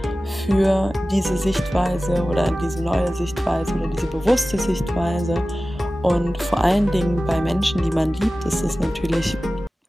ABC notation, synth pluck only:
X:1
M:4/4
L:1/16
Q:"Swing 16ths" 1/4=99
K:Cm
V:1 name="Synth pluck"
[F,A,DA] z2 [F,A,DA] z4 [D,G,=B,G] z2 [D,G,B,G] z2 [D,G,B,G] z | [E,G,CG] z2 [E,G,CG] z4 [F,A,CA]2 [F,A,CA] z3 [F,A,CA] z | [F,A,DA] z2 [F,A,DA] z4 [D,G,=B,G] z2 [D,G,B,G] z2 [D,G,B,G] z | [E,G,CG] z2 [E,G,CG] z4 [F,A,CA]2 [F,A,CA] z3 [F,A,CA] z |]